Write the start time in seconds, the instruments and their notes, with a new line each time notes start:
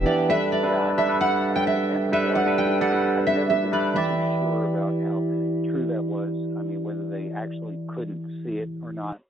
Already playing: tine electric piano E3 B3 D4 G4
0.06 tine electric piano E3 B3 D4 G4, nylon-string guitar D5
0.29 tine electric piano G3 D4 A4 B4, nylon-string guitar E5
0.52 nylon-string guitar D5
0.63 tine electric piano G3 D4 A4 B4
0.97 tine electric piano G3 D4 A4 D5, nylon-string guitar E5
1.09 tine electric piano G3 D4 A4 B4
1.21 nylon-string guitar F#5
1.56 nylon-string guitar G5
1.67 nylon-string guitar E5
2.12 tine electric piano G3 D4 A4 B4, nylon-string guitar E5
2.35 nylon-string guitar F#5
2.46 tine electric piano G3 D4 A4 B4
2.58 nylon-string guitar G5
2.81 tine electric piano G3 D4 A4 D5, nylon-string guitar F#5
2.92 tine electric piano G3 D4 A4 B4
3.27 nylon-string guitar E5
3.50 nylon-string guitar E5
3.72 tine electric piano G3 D4 A4 B4, nylon-string guitar D5
3.94 tine electric piano E3 E4 G4, nylon-string guitar E5
3.98 tine electric piano D5